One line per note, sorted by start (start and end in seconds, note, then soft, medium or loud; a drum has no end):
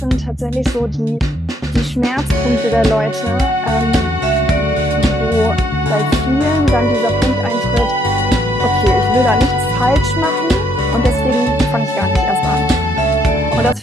0.11 0.34 D2 loud
0.11 kick loud
0.11 closed hi-hat medium
0.39 0.61 D2 medium
0.52 closed hi-hat medium
0.66 kick loud
0.66 snare medium
0.66 closed hi-hat soft
0.80 0.91 D2 medium
0.94 1.16 D3 loud
1.07 closed hi-hat soft
1.21 1.32 D3 loud
1.21 kick loud
1.21 snare medium
1.35 1.46 E2 medium
1.49 snare medium
1.62 1.73 D2 medium
1.62 snare medium
1.75 1.87 D3 loud
1.75 kick loud
1.75 snare medium
1.90 2.01 D2 medium
2.03 snare medium
2.17 2.28 C#2 medium
2.17 snare medium
2.29 2.53 D2 loud
2.29 3.19 D3 medium
2.29 3.20 F#3 medium
2.29 3.20 A3 medium
2.29 3.20 C#4 medium
2.29 2.37 F4 medium
2.29 6.64 F#4 medium
2.29 3.44 C#5 medium
2.29 6.64 F#5 loud
2.29 kick loud
2.29 crash loud
2.37 3.24 F#4 medium
2.57 open hi-hat medium
2.71 2.83 D2 loud
2.71 closed hi-hat medium
2.84 3.07 D3 loud
2.84 kick loud
2.84 snare loud
2.84 closed hi-hat medium
2.84 tambourine medium
3.12 open hi-hat medium
3.26 3.38 F#2 loud
3.26 closed hi-hat soft
3.39 3.91 F#5 medium
3.39 kick loud
3.39 closed hi-hat medium
3.66 3.90 D2 medium
3.66 4.11 D3 medium
3.66 4.12 F#3 medium
3.66 4.12 A3 medium
3.66 4.12 C#4 medium
3.66 4.12 F#4 medium
3.66 open hi-hat medium
3.81 closed hi-hat medium
3.93 4.17 E2 loud
3.93 kick loud
3.93 snare loud
3.93 closed hi-hat medium
3.93 tambourine loud
4.21 4.44 C#2 medium
4.21 4.44 D3 medium
4.21 4.44 F#3 medium
4.21 4.44 A3 medium
4.21 4.45 C#4 medium
4.21 4.45 F#4 medium
4.21 4.51 E5 loud
4.21 open hi-hat medium
4.36 closed hi-hat soft
4.48 4.71 D2 loud
4.48 5.39 C#3 medium
4.48 5.38 D3 medium
4.48 5.38 F#3 medium
4.48 5.39 A3 medium
4.48 5.39 F#4 medium
4.48 5.28 D5 loud
4.48 kick loud
4.48 closed hi-hat medium
4.76 4.99 D2 loud
4.76 open hi-hat medium
4.90 closed hi-hat medium
5.03 5.26 C#2 loud
5.03 kick loud
5.03 snare loud
5.03 closed hi-hat medium
5.03 tambourine medium
5.31 5.54 E2 medium
5.31 open hi-hat medium
5.45 closed hi-hat soft
5.58 kick loud
5.58 closed hi-hat medium
5.72 5.83 D2 loud
5.85 6.30 D3 medium
5.85 6.08 D3 loud
5.85 6.30 F#3 medium
5.85 6.31 A3 medium
5.85 6.31 C#4 medium
5.85 5.93 E4 medium
5.85 open hi-hat medium
5.93 6.34 F#4 loud
5.99 closed hi-hat medium
6.12 6.35 D2 loud
6.12 kick loud
6.12 snare loud
6.12 closed hi-hat medium
6.12 tambourine loud
6.39 6.63 F#1 medium
6.39 6.62 D3 medium
6.39 6.63 F#3 medium
6.39 6.63 A3 medium
6.39 6.63 C#4 medium
6.39 6.63 F#4 medium
6.39 open hi-hat medium
6.55 closed hi-hat soft
6.67 6.90 G1 loud
6.67 7.57 D3 medium
6.67 7.57 F#3 medium
6.67 7.57 G3 medium
6.67 7.58 B3 medium
6.67 7.58 F#4 medium
6.67 11.02 B4 medium
6.67 7.81 D5 medium
6.67 11.02 B5 loud
6.67 kick loud
6.67 closed hi-hat medium
6.94 open hi-hat medium
7.09 7.20 G1 loud
7.09 closed hi-hat medium
7.22 7.45 G2 loud
7.22 kick loud
7.22 snare loud
7.22 closed hi-hat medium
7.22 tambourine medium
7.50 open hi-hat medium
7.63 7.75 B1 loud
7.63 closed hi-hat soft
7.76 8.29 G5 medium
7.76 kick loud
7.76 closed hi-hat medium
8.04 8.27 G1 loud
8.04 8.49 D3 medium
8.04 8.49 F#3 medium
8.04 8.49 G3 medium
8.04 8.50 B3 medium
8.04 8.50 F#4 medium
8.04 open hi-hat medium
8.18 closed hi-hat medium
8.32 8.54 A1 loud
8.32 kick loud
8.32 snare loud
8.32 closed hi-hat medium
8.32 tambourine loud
8.58 8.82 F#1 medium
8.58 8.81 D3 medium
8.58 8.81 F#3 medium
8.58 8.81 G3 medium
8.58 8.82 B3 medium
8.58 8.82 F#4 medium
8.58 8.86 F#5 loud
8.58 open hi-hat medium
8.74 closed hi-hat soft
8.86 9.09 G1 loud
8.86 9.76 D3 medium
8.86 9.76 F#3 medium
8.86 9.76 G3 medium
8.86 8.94 A3 medium
8.86 9.77 F#4 loud
8.86 9.65 F#5 loud
8.86 kick loud
8.86 closed hi-hat medium
8.94 9.80 B3 medium
9.13 9.37 G1 medium
9.13 open hi-hat medium
9.28 closed hi-hat medium
9.41 9.64 F#1 loud
9.41 kick loud
9.41 snare loud
9.41 closed hi-hat medium
9.41 tambourine medium
9.69 9.91 A1 loud
9.69 open hi-hat medium
9.82 closed hi-hat soft
9.95 10.19 G1 loud
9.95 kick loud
9.95 closed hi-hat medium
10.22 10.68 D3 medium
10.22 10.68 F#3 medium
10.22 10.68 G3 medium
10.22 10.68 B3 medium
10.22 10.68 F#4 medium
10.22 open hi-hat medium
10.37 closed hi-hat medium
10.50 10.73 F#1 loud
10.50 kick loud
10.50 snare loud
10.50 closed hi-hat medium
10.50 tambourine loud
10.77 11.01 C#2 medium
10.77 11.00 D3 medium
10.77 11.00 F#3 medium
10.77 11.01 G3 medium
10.77 11.01 B3 medium
10.77 11.01 F#4 medium
10.77 open hi-hat medium
10.92 closed hi-hat soft
11.05 11.28 D2 medium
11.05 11.95 D3 medium
11.05 11.95 F#3 medium
11.05 11.95 A3 medium
11.05 11.96 C#4 medium
11.05 11.13 E4 medium
11.05 13.73 A4 loud
11.05 12.19 C#5 medium
11.05 13.73 A5 loud
11.05 kick loud
11.05 closed hi-hat medium
11.13 11.99 F#4 medium
11.32 open hi-hat medium
11.46 11.58 D2 medium
11.46 closed hi-hat medium
11.59 11.83 D3 loud
11.59 kick loud
11.59 snare loud
11.59 closed hi-hat medium
11.59 tambourine medium
11.88 open hi-hat medium
12.01 12.13 F#2 loud
12.01 closed hi-hat soft
12.15 12.67 F#5 loud
12.15 kick loud
12.15 closed hi-hat medium
12.41 12.65 D2 medium
12.41 12.87 D3 medium
12.41 12.87 F#3 medium
12.41 12.87 A3 medium
12.41 12.87 C#4 medium
12.41 12.88 F#4 medium
12.41 open hi-hat medium
12.57 closed hi-hat medium
12.69 12.92 E2 loud
12.69 kick loud
12.69 snare loud
12.69 closed hi-hat medium
12.69 tambourine loud
12.96 13.20 C#2 medium
12.96 13.19 D3 medium
12.96 13.19 F#3 medium
12.96 13.19 A3 medium
12.96 13.20 C#4 medium
12.96 13.20 F#4 medium
12.96 13.26 E5 loud
12.96 open hi-hat medium
13.12 closed hi-hat soft
13.24 13.47 D2 loud
13.24 13.73 C#3 medium
13.24 13.73 D3 medium
13.24 13.73 F#3 medium
13.24 13.73 A3 medium
13.24 13.73 E4 medium
13.24 13.73 D5 medium
13.24 kick loud
13.24 closed hi-hat medium
13.51 13.73 D2 medium
13.51 open hi-hat medium
13.66 closed hi-hat medium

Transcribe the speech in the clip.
sind tatsächlich so die, die Schmerzpunkte der Leute, ähm, wo bei vielen dann dieser Punkt eintritt, okay, ich will da nichts falsch machen und deswegen fange ich gar nicht erst an. Und das Mhm.